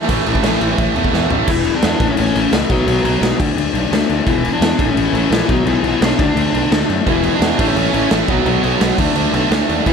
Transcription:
0.08 A1 A2 E3 A3, kick, crash
0.25 A1 A2 E3 A3, crash
0.35 kick
0.42 A1 A2 E3 A3, snare, crash
0.61 A1 A2 E3 A3, crash
0.78 A1 A2 E3 A3, kick, crash
0.96 E2 A2 E3 A3, crash
1.04 kick
1.13 E2 A2 E3 A3, snare
1.30 A1 A2 E3 A3, floor tom
1.47 E1 E2 B2 E3 E4, kick, crash
1.65 E2 B2 E3, crash
1.75 D4 D5
1.82 E2 B2 E3, snare, crash
2.00 A1 A2 E3 A3, kick, crash
2.08 C#4 C#5
2.17 A1 A2 E3 A3 C#4 C#5, crash
2.35 A1 A2 E3 A3, crash
2.52 C#2 A2 E3 A3, snare, crash
2.69 B1 B2 F#3 B3 F#4, kick, crash
2.87 B1 B2 F#3 B3, crash
3.04 B1 B2 F#3 B3, crash
3.21 B1 B2 F#3 B3, snare, crash
3.39 D2 D3 A3 D4, kick, crash
3.56 D2 D3 A3 D4, crash
3.73 B1 D3 A3 D4, crash
3.92 D2 D3 A3 D4, snare, crash
4.08 D2 D3 A3 D4, crash
4.26 E1 E2 B2 E3 E4, kick, crash
4.43 E2 B2 E3, crash
4.53 D4 D5
4.60 E2 B2 E3, snare, crash
4.79 A1 A2 E3 A3, kick, crash
4.88 C#4 C#5
4.96 A1 A2 E3 A3, crash
5.13 A1 A2 E3 A3, crash
5.30 A#1 A2 E3 A3 E4, snare, crash
5.48 B1 B2 F#3 B3 F#4, kick, crash
5.66 B1 B2 E3 F#3 B3 E4, crash
5.83 B1 B2 F#3 B3, crash
6.01 B1 B2 F#3 B3 D4 D5, snare, crash
6.18 D2 D3 A3 D4 D5, kick, crash
6.35 D2 D3 A3 D4, crash
6.53 B1 D3 A3 D4, crash
6.70 D2 D3 A3 D4, snare, crash
6.87 F#2 D3 A3 D4, crash
7.05 E1 E2 B2 E3, kick, crash
7.10 E4
7.23 E2 B2 E3, crash
7.34 D4 D5
7.40 E2 B2 E3, snare, crash
7.50 D4 D5
7.58 A1 A2 E3 A3, kick, crash
7.68 C#4 C#5
7.75 A1 A2 E3 A3 C#4 C#5, crash
7.93 A1 A2 E3 A3, crash
8.10 A1 A2 E3 A3, snare, crash
8.28 B1 B2 F#3 B3 F#4, kick, crash
8.46 B1 B2 F#3 B3, crash
8.63 B1 B2 F#3 B3, crash
8.80 B1 B2 F#3 B3, snare, crash
8.98 D2 D3 A3 D4, kick, crash
9.15 D2 D3 A3 D4, crash
9.34 B1 D3 A3 D4, crash
9.51 D2 D3 A3 D4, snare, crash
9.68 D#2 D3 A3 D4, crash
9.86 E1 E2 B2 E3 E4, kick, crash

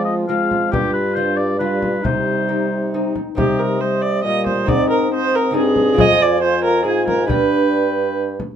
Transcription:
Already playing: F3 G#3 C4 F4
0.05 D#5
0.28 G#3 C4 F4 F5
0.51 frame drum
0.71 G2 G3 F4 G4, frame drum
0.93 B4
1.14 D4 F4 C5
1.37 D5
1.59 G3 D4 F4 B4
1.83 frame drum
2.04 C3 G3 D#4 C5, frame drum
2.49 C4 D#4
2.94 C4 D#4
3.16 frame drum
3.35 C3 G3 C4 D#4 G4 D#5, frame drum
3.59 A#4
3.81 G3 C5 D#5
4.02 D5
4.24 A#2 G3 D#5
4.47 C5, frame drum
4.65 G#2 C4 D#4 G#4 D5 D#5, frame drum
4.90 A#4
5.11 C4 C5 D#5
5.35 A#4
5.51 G2 C4 D#4 G#4
5.55 G2 C4 G#4 D#5
5.76 frame drum
5.94 F2 C4 F4 G#4
5.98 F2 F4 D#5 G#5, frame drum
6.22 D5
6.41 F4 C5 G#5
6.64 A#4
6.84 G#2 F4 G#4 G#5
7.08 A#4, frame drum
7.27 G2 D4 G4 B4 G5, frame drum
8.40 frame drum

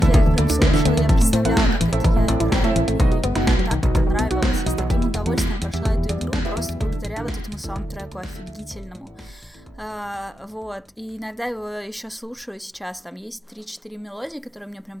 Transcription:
0.02 D2 D3 E3 D4 E4 A4 E5, kick, closed hi-hat
0.14 D2 D3, kick, closed hi-hat
0.26 D2 E3
0.38 D2 D3 A3 D4 E4 A4 D5, closed hi-hat
0.50 D2 D4, closed hi-hat
0.62 D2 A3, kick, snare, closed hi-hat
0.74 D3 E3 D4 E4 A4 E5, closed hi-hat
0.85 D2 D3, closed hi-hat
0.97 D2 E3, closed hi-hat
1.09 A1 A2 E3 C4 E4 A4 E5, kick, closed hi-hat
1.21 A3, closed hi-hat
1.33 A2 C4, closed hi-hat
1.45 A1 A2 C4 E4 A4 F#5, closed hi-hat
1.57 A1 C4, kick, snare, closed hi-hat
1.69 A3
1.81 A1 E3, closed hi-hat
1.92 A1 A2 A3 C4 E4 A4 E5, closed hi-hat
2.04 A1 E3, kick, closed hi-hat
2.16 A1 A3
2.28 A1 A2 C4 E4 A4 D5, closed hi-hat
2.40 A1 E4, closed hi-hat
2.52 A1 C4, kick, snare, closed hi-hat
2.64 A2 A3 C4 E4 A4 E5, closed hi-hat
2.76 A1 E3, closed hi-hat
2.88 A1 A3, closed hi-hat
3.00 B1 B2 D#3 B3 D#4 F#4 D#5, kick, closed hi-hat
3.12 F#3, closed hi-hat
3.23 F#1 B3, closed hi-hat
3.35 F#1 B2 B3 D#4 F#4 F#5, snare, closed hi-hat
3.47 B1 B3, kick, snare, closed hi-hat
3.59 F#3, closed hi-hat
3.71 B1 D#3, closed hi-hat
3.83 B1 B2 F#3 B3 D#4 F#4 D#5, kick, closed hi-hat
3.95 B1 D#3, kick, closed hi-hat
4.07 B1 F#3
4.19 B1 B3, closed hi-hat
4.31 B1 B2 B3 D#4 F#4 F#5, closed hi-hat
4.42 B1 B2 B3 D#4 F#4 F#5, kick, snare, closed hi-hat
4.54 D#3, closed hi-hat
4.66 B1 E3 B3 D#4 F#4 D#5, closed hi-hat
4.78 B1 F#3, closed hi-hat
4.90 E2 E3 B3 E4 G4 E5, kick, closed hi-hat
5.02 closed hi-hat
5.14 E1, closed hi-hat
5.26 E2 E3 B3 E4 G4 F#5, closed hi-hat
5.38 E2, kick, snare, closed hi-hat
5.62 E2, closed hi-hat
5.73 E2 E3 B3 E4 G4 E5, closed hi-hat
5.85 E2, kick, closed hi-hat
5.97 E2
6.09 E2 E3 B3 E4 G4 D5, closed hi-hat
6.21 E2, closed hi-hat
6.33 E2, kick, snare, closed hi-hat
6.45 E3 B3 E4 G4 E5, closed hi-hat
6.57 E2, closed hi-hat
6.69 E2, closed hi-hat
6.81 D2 D3 D4 E4 A4 E5, kick, closed hi-hat
6.93 closed hi-hat
7.04 A1, closed hi-hat
7.16 A1 D3 D4 E4 A4 F#5, closed hi-hat
7.28 D2, kick, snare, closed hi-hat
7.52 D2, closed hi-hat
7.64 D2 D3 D4 E4 A4 E5, kick, closed hi-hat
7.76 D2, kick, closed hi-hat
7.88 D2
8.00 D2 D3 D4 E4 A4 D5, closed hi-hat
8.12 D2, closed hi-hat
8.23 D2, kick, snare, closed hi-hat
8.35 D3 D4 E4 A4 E5, closed hi-hat
8.47 D2, closed hi-hat
8.59 D2, closed hi-hat
8.71 A1 A2 C4 E4 A4 E5, kick, closed hi-hat
8.83 closed hi-hat
8.95 A2, closed hi-hat
9.07 A1 A2 C4 E4 A4 F#5, closed hi-hat
9.19 A1, kick, snare, closed hi-hat
9.42 A1, closed hi-hat
9.54 A1 A2 C4 E4 A4 E5, closed hi-hat
9.66 A1, kick, closed hi-hat
9.78 A1
9.90 A1 A2 C4 E4 A4 D5, closed hi-hat
10.02 A1, closed hi-hat
10.14 A1, kick, snare, closed hi-hat
10.26 A2 C4 E4 A4 E5, closed hi-hat
10.38 A1, closed hi-hat
10.50 A1, closed hi-hat
10.62 B1 B2 B3 D#4 F#4 D#5, kick, closed hi-hat
10.73 closed hi-hat
10.85 F#1, closed hi-hat
10.97 F#1 B2 B3 D#4 F#4 F#5, snare, closed hi-hat
11.09 B1, kick, snare, closed hi-hat
11.33 B1, closed hi-hat
11.45 B1 B2 B3 D#4 F#4 D#5, kick, closed hi-hat
11.57 B1, kick, closed hi-hat
11.69 B1, closed hi-hat
11.80 B1 B2 B3 D#4 F#4 B4, closed hi-hat
11.92 B1, closed hi-hat
12.04 B1, kick, snare, closed hi-hat
12.16 B2 B3 D#4 F#4 D#5, closed hi-hat
12.28 B1, closed hi-hat
12.40 B1, closed hi-hat

